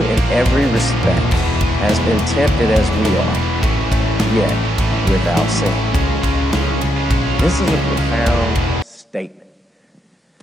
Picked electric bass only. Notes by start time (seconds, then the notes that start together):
Already playing: A#1
0.17 A#1
0.46 A#1
0.74 A#1
1.04 A#1
1.32 E1
1.61 E1
1.91 E1
2.20 E1
2.48 D2
2.77 E1
3.07 E1
3.35 E1
3.63 A1
3.92 A1
4.20 A1
4.50 A1
4.78 A1
5.07 A1
5.36 A1
5.65 A1
5.94 C#2
6.23 C#2
6.54 C#2
6.83 C#2
7.11 B1
7.39 C#2
7.69 C#2
7.98 C#2
8.27 E1
8.55 E1